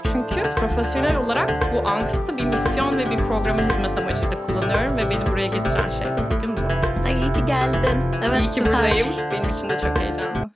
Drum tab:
SH |x-x-xxxxx-x---x-x-x-x-x-x-x-x-x-|x---x-x-x-x-x-x-x-x-x-x-x-x-x-x-|x---x-x-x-x-x-x-x-x---x-x-x-x-x-|x-x-x-x-x-x-x-x-x-x-x-x-x-x-x-x-|
SD |--------r---------------r-------|--------r---------------r-------|--------r---------------r-------|--------r---------------r-------|
BD |o-------o-------o-------o-------|o-------o-------o-------o-------|o-------o-------o-------o-------|o-------o-------o-------o-------|

SH |x-x-x-x-x-x-x-x-x-x-x-x-x-x-x-x-|
SD |--------r---------------r-------|
BD |o-------o-------o-------o-------|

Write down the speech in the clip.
Çünkü profesyonel olarak bu angstı bir misyon ve bir programa hizmet amacıyla kullanıyorum ve beni buraya getiren şey de bugün bu. Ay iyi ki geldin. Evet İyi ki süper. buradayım. Benim için de çok heyecanlı.